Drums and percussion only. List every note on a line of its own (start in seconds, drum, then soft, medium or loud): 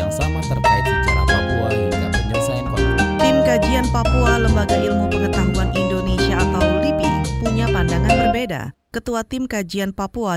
0.00 maracas soft
0.21 claves medium
0.21 maracas medium
0.42 maracas medium
0.64 maracas soft
0.85 claves medium
0.85 maracas soft
1.06 maracas medium
1.28 maracas medium
1.49 maracas soft
1.70 claves medium
1.70 maracas soft
1.91 maracas medium
2.13 maracas loud
2.34 claves medium
2.34 maracas soft
2.56 maracas soft
2.77 maracas medium
2.98 claves medium
2.98 maracas medium
3.20 maracas soft
3.41 maracas soft
3.62 claves medium
3.62 maracas medium
3.84 maracas medium
4.05 maracas soft
4.26 claves medium
4.26 maracas soft
4.47 maracas medium
4.69 maracas medium
4.90 maracas soft
5.12 claves medium
5.12 maracas soft
5.33 maracas medium
5.54 maracas loud
5.76 claves medium
5.76 maracas soft
5.97 maracas soft
6.18 maracas medium
6.39 claves medium
6.39 maracas medium
6.61 maracas soft
6.82 maracas soft
7.03 claves medium
7.03 maracas medium
7.24 maracas loud
7.46 maracas soft
7.67 claves medium
7.67 maracas soft
7.88 maracas medium
8.09 claves loud
8.09 maracas loud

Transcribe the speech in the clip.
yang sama terkait sejarah Papua hingga penyelesaian konflik. Tim Kajian Papua Lembaga Ilmu Pengetahuan Indonesia atau LIPI punya pandangan berbeda. Ketua Tim Kajian Papua